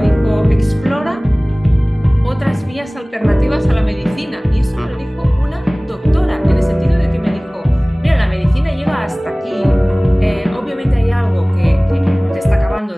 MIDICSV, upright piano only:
0, 0, Header, 1, 2, 480
1, 0, Start_track
1, 0, Tempo, 800000
1, 29, Time_signature, 4, 2, 24, 8
1, 7670, End_track
2, 0, Start_track
2, 0, Title_t, "Upright piano"
2, 0, Program_c, 0, 0
2, 0, Control_c, 0, 64, 127
2, 0, Note_on_c, 0, 75, 59
2, 3, Note_on_c, 0, 56, 82
2, 17, Note_on_c, 0, 60, 78
2, 30, Note_on_c, 0, 63, 68
2, 37, Control_c, 0, 64, 0
2, 44, Note_on_c, 0, 67, 75
2, 59, Note_on_c, 0, 70, 93
2, 135, Control_c, 0, 64, 127
2, 165, Note_off_c, 0, 75, 0
2, 1912, Note_off_c, 0, 56, 0
2, 1919, Note_off_c, 0, 60, 0
2, 1925, Note_off_c, 0, 63, 0
2, 1926, Note_on_c, 0, 57, 81
2, 1932, Note_off_c, 0, 67, 0
2, 1940, Note_off_c, 0, 70, 0
2, 1941, Note_on_c, 0, 62, 78
2, 1954, Note_on_c, 0, 63, 74
2, 1956, Control_c, 0, 64, 0
2, 1967, Note_on_c, 0, 67, 73
2, 1981, Note_on_c, 0, 71, 90
2, 2053, Control_c, 0, 64, 127
2, 3593, Note_off_c, 0, 57, 0
2, 3601, Note_off_c, 0, 62, 0
2, 3607, Note_off_c, 0, 63, 0
2, 3614, Note_off_c, 0, 67, 0
2, 3620, Note_on_c, 0, 57, 56
2, 3621, Note_off_c, 0, 71, 0
2, 3625, Note_on_c, 0, 62, 56
2, 3632, Note_on_c, 0, 63, 50
2, 3640, Note_on_c, 0, 67, 54
2, 3648, Note_on_c, 0, 74, 62
2, 3848, Note_on_c, 0, 55, 80
2, 3852, Note_off_c, 0, 62, 0
2, 3861, Note_on_c, 0, 62, 77
2, 3864, Note_off_c, 0, 57, 0
2, 3871, Note_off_c, 0, 63, 0
2, 3874, Note_off_c, 0, 67, 0
2, 3875, Note_on_c, 0, 64, 71
2, 3876, Control_c, 0, 64, 0
2, 3878, Note_off_c, 0, 74, 0
2, 3890, Note_on_c, 0, 66, 71
2, 3903, Note_on_c, 0, 71, 91
2, 3998, Control_c, 0, 64, 127
2, 5296, Note_off_c, 0, 66, 0
2, 5302, Note_off_c, 0, 71, 0
2, 5312, Note_on_c, 0, 79, 66
2, 5317, Note_on_c, 0, 71, 50
2, 5450, Note_off_c, 0, 79, 0
2, 5452, Note_off_c, 0, 71, 0
2, 5462, Note_on_c, 0, 78, 70
2, 5466, Note_on_c, 0, 69, 60
2, 5548, Note_off_c, 0, 78, 0
2, 5550, Note_off_c, 0, 69, 0
2, 5553, Note_on_c, 0, 76, 71
2, 5558, Note_on_c, 0, 67, 63
2, 5690, Note_off_c, 0, 76, 0
2, 5693, Note_off_c, 0, 67, 0
2, 5701, Note_on_c, 0, 74, 65
2, 5705, Note_on_c, 0, 66, 52
2, 5754, Note_off_c, 0, 55, 0
2, 5761, Note_off_c, 0, 62, 0
2, 5766, Note_on_c, 0, 55, 80
2, 5768, Note_off_c, 0, 64, 0
2, 5780, Note_on_c, 0, 61, 78
2, 5794, Note_on_c, 0, 64, 73
2, 5797, Control_c, 0, 64, 0
2, 5800, Note_off_c, 0, 66, 0
2, 5809, Note_on_c, 0, 66, 76
2, 5823, Note_on_c, 0, 70, 96
2, 5898, Control_c, 0, 64, 127
2, 5926, Note_off_c, 0, 74, 0
2, 6961, Note_off_c, 0, 61, 0
2, 6968, Note_off_c, 0, 64, 0
2, 6975, Note_off_c, 0, 66, 0
2, 6982, Note_off_c, 0, 70, 0
2, 6995, Note_on_c, 0, 73, 65
2, 6996, Note_on_c, 0, 64, 57
2, 7131, Note_off_c, 0, 73, 0
2, 7132, Note_off_c, 0, 64, 0
2, 7139, Note_on_c, 0, 70, 68
2, 7142, Note_on_c, 0, 61, 64
2, 7365, Note_off_c, 0, 70, 0
2, 7367, Note_off_c, 0, 61, 0
2, 7378, Note_on_c, 0, 73, 64
2, 7382, Note_on_c, 0, 64, 58
2, 7434, Note_off_c, 0, 55, 0
2, 7466, Note_off_c, 0, 73, 0
2, 7468, Note_off_c, 0, 64, 0
2, 7471, Note_on_c, 0, 76, 68
2, 7474, Note_on_c, 0, 67, 57
2, 7609, Note_off_c, 0, 76, 0
2, 7611, Note_off_c, 0, 67, 0
2, 7613, Note_on_c, 0, 78, 62
2, 7617, Note_on_c, 0, 70, 55
2, 7670, Note_off_c, 0, 70, 0
2, 7670, Note_off_c, 0, 78, 0
2, 7670, End_track
0, 0, End_of_file